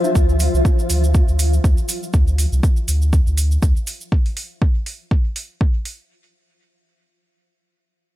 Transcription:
0.00 2.15 F3 medium
0.00 2.10 F4 medium
0.00 2.15 F4 medium
0.00 2.10 C5 medium
0.00 2.10 E5 medium
0.04 high conga soft
0.04 cabasa soft
0.15 0.48 D2 medium
0.15 kick loud
0.15 cabasa soft
0.29 cabasa soft
0.40 open hi-hat medium
0.40 cabasa medium
0.54 0.62 C2 medium
0.54 cabasa soft
0.65 kick loud
0.65 cabasa soft
0.79 cabasa soft
0.90 1.22 D2 medium
0.90 open hi-hat medium
0.90 cabasa medium
1.04 cabasa soft
1.14 kick loud
1.14 cabasa soft
1.28 1.59 D2 medium
1.28 cabasa soft
1.39 open hi-hat medium
1.39 cabasa loud
1.53 cabasa soft
1.64 1.74 D2 loud
1.64 kick loud
1.64 cabasa soft
1.77 cabasa soft
1.89 open hi-hat medium
1.89 cabasa loud
2.03 cabasa soft
2.13 2.46 D2 loud
2.13 kick loud
2.13 cabasa soft
2.28 cabasa soft
2.38 open hi-hat medium
2.38 cabasa medium
2.52 2.60 C2 medium
2.52 cabasa soft
2.63 kick loud
2.63 cabasa soft
2.77 cabasa soft
2.88 3.21 D2 medium
2.88 open hi-hat medium
2.88 cabasa medium
3.02 cabasa soft
3.13 kick loud
3.13 cabasa soft
3.27 3.58 D2 medium
3.27 cabasa soft
3.38 open hi-hat medium
3.38 cabasa medium
3.51 cabasa soft
3.62 3.72 D2 loud
3.62 kick loud
3.62 cabasa medium
3.77 cabasa soft
3.87 open hi-hat medium
3.87 cabasa medium
4.01 cabasa soft
4.12 kick loud
4.26 open hi-hat soft
4.37 open hi-hat medium
4.62 kick loud
4.86 open hi-hat medium
5.11 kick loud
5.36 open hi-hat medium
5.61 kick loud
5.85 open hi-hat medium

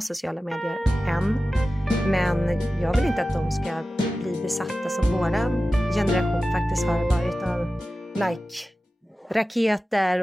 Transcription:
0.51 1.52 A#4 medium
0.86 1.51 G1 medium
0.86 1.56 G2 medium
0.86 1.56 D3 medium
0.86 1.53 G3 medium
0.86 1.54 A#3 medium
0.86 1.55 G4 medium
0.86 1.55 A#4 medium
0.86 kick loud
0.86 closed hi-hat medium
1.21 closed hi-hat soft
1.53 2.90 G1 medium
1.53 1.90 G3 medium
1.53 1.89 A#3 medium
1.53 1.89 G4 medium
1.53 1.89 A#4 medium
1.53 1.63 C5 medium
1.53 kick medium
1.53 closed hi-hat medium
1.87 2.60 G3 medium
1.87 2.60 A#3 medium
1.87 2.59 G4 medium
1.87 2.59 A#4 medium
1.87 2.89 D5 medium
1.87 snare loud
1.87 closed hi-hat medium
1.91 2.60 G2 soft
1.91 2.60 D3 medium
2.25 closed hi-hat medium
2.60 2.93 G3 soft
2.60 2.93 A#3 soft
2.60 2.94 G4 soft
2.60 2.94 A#4 medium
2.60 closed hi-hat medium
2.93 3.10 G1 medium
2.93 3.63 G2 medium
2.93 3.64 D3 medium
2.93 3.62 G3 medium
2.93 3.63 A#3 medium
2.93 3.64 G4 medium
2.93 3.64 A#4 medium
2.93 3.68 G5 medium
2.93 kick loud
2.93 closed hi-hat medium
3.29 3.60 G1 medium
3.29 closed hi-hat medium
3.63 3.98 G3 soft
3.63 3.98 A#3 medium
3.63 3.98 G4 medium
3.63 3.97 A#4 medium
3.63 closed hi-hat medium
3.98 4.69 G2 medium
3.98 4.69 D3 medium
3.98 4.69 G3 medium
3.98 4.68 A#3 medium
3.98 4.68 G4 medium
3.98 4.67 A#4 medium
3.98 snare medium
3.98 closed hi-hat medium
4.34 closed hi-hat medium
4.68 5.03 G3 soft
4.68 5.03 A#3 soft
4.68 5.03 G4 soft
4.68 5.03 A#4 soft
4.68 5.69 C5 medium
4.68 closed hi-hat medium
5.02 5.68 A1 medium
5.02 5.72 A2 medium
5.02 5.72 D3 medium
5.02 5.71 A3 medium
5.02 5.72 D4 medium
5.02 5.73 F4 medium
5.02 5.73 A4 medium
5.02 kick loud
5.02 closed hi-hat medium
5.38 closed hi-hat medium
5.71 7.07 A1 medium
5.71 6.07 A3 medium
5.71 6.07 D4 medium
5.71 6.07 F4 medium
5.71 6.06 A4 medium
5.71 6.09 D5 medium
5.71 kick medium
5.71 closed hi-hat medium
6.07 6.78 A2 soft
6.07 6.77 D3 medium
6.07 6.78 A3 medium
6.07 6.78 D4 medium
6.07 6.78 F4 medium
6.07 6.76 A4 medium
6.07 6.42 F5 medium
6.07 snare loud
6.07 closed hi-hat medium
6.41 6.78 A5 medium
6.41 closed hi-hat medium
6.76 7.11 A3 soft
6.76 7.11 D4 soft
6.76 7.11 F4 soft
6.76 7.12 A4 soft
6.76 7.13 C5 medium
6.76 closed hi-hat soft
7.10 7.26 A#1 medium
7.10 7.80 A#2 medium
7.10 7.80 D3 medium
7.10 7.78 F3 medium
7.10 7.79 A#3 medium
7.10 7.79 D4 medium
7.10 7.80 A#4 medium
7.10 8.47 D5 medium
7.10 kick loud
7.10 closed hi-hat medium
7.46 7.77 A#1 medium
7.46 closed hi-hat medium
7.79 8.15 F3 medium
7.79 8.15 A#3 medium
7.79 8.14 D4 medium
7.79 8.14 A#4 medium
7.79 closed hi-hat medium
8.15 8.85 A#2 medium
8.15 8.85 D3 medium
8.15 8.85 F3 medium
8.15 8.84 A#3 medium
8.15 8.83 D4 medium
8.15 8.82 A#4 medium
8.15 snare loud
8.15 closed hi-hat medium
8.50 closed hi-hat medium
8.83 9.14 F3 soft
8.83 9.14 A#3 soft
8.83 9.14 D4 medium
8.83 9.14 A#4 medium
8.83 closed hi-hat medium

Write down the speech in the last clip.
sociala medier än. Men jag vill inte att de ska bli besatta som våran generation faktiskt har varit av like-raketer